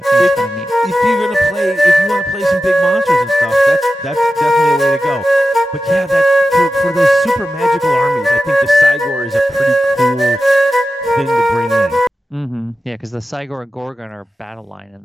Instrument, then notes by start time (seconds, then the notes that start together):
flute
0.04 C#5
0.36 B4
0.69 A#4
0.90 B4
1.33 D5
1.55 C#5
1.76 D5
2.09 B4
2.41 C#5
2.63 C#5
3.06 B4
3.28 D5
3.49 C#5
3.82 B4
4.14 A#4
4.36 A#4
4.79 C#5
5.00 B4
5.22 C#5
5.54 A#4
5.87 C#5
6.08 C#5
6.51 B4
6.73 C#5
6.95 C#5
7.27 B4
7.59 A#4
7.81 B4
8.24 D5
8.46 C#5
8.67 D5
8.99 B4
9.32 C#5
9.53 C#5
9.97 B4
10.18 D5
10.40 C#5
10.72 B4
11.04 A#4
11.26 A#4
11.69 C#5
11.91 B4